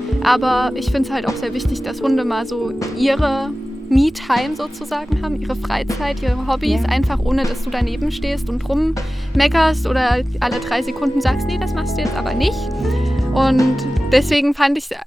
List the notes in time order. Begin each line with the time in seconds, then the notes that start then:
Already playing: G#3 B3 D#4 F#4 G#4 D#5
0.09 C#4 A4, kick, closed hi-hat
0.47 A3 B3 F4 B4
0.88 kick, closed hi-hat
1.24 A#4
1.28 D4, snare
1.64 A#3 D4 E4, kick, closed hi-hat
2.01 D4 A4
2.43 closed hi-hat
2.61 A3 F#4
2.81 snare
3.19 A3 C#4 E4, kick, closed hi-hat
3.95 kick, closed hi-hat
4.36 snare
4.72 closed hi-hat
5.11 E1 G#3 D#4 F#4, kick
5.52 closed hi-hat
5.89 snare
6.27 kick, closed hi-hat
6.65 C#2 A3 B3 F4
7.03 A1, kick, closed hi-hat
7.44 snare
7.80 F#1 A#3 D4 E4, kick, closed hi-hat
8.21 F#1
8.59 closed hi-hat
8.96 snare
9.35 B1 A3 C#4 E4, kick, closed hi-hat
10.11 A1, kick, closed hi-hat
10.42 C#5
10.49 E4 B4, snare
10.87 closed hi-hat
11.24 E1 E2 G#3 B3, kick, shaker
11.28 E3 G#3 D#4 F#4 G#4
11.49 shaker
11.67 closed hi-hat, shaker
11.89 G#4 E5
12.05 F#4 G#4 D#5, snare, shaker
12.26 E4 C#5, shaker
12.43 D#4 B4, kick, closed hi-hat, shaker
12.67 B3 G#4
12.79 C#3 F3 A3 B3 F4
12.83 C#2 F4 G#4 B4, shaker
13.05 shaker
13.17 A1 C#3 G#3 B3, kick, closed hi-hat, shaker
13.22 F4 G#4
13.43 shaker
13.58 A#4, snare, shaker
13.81 shaker
13.95 F#1 F#2 D3 F#3 A#3 D4 E4, kick, closed hi-hat, shaker
13.99 E4 F#4 A#4
14.19 shaker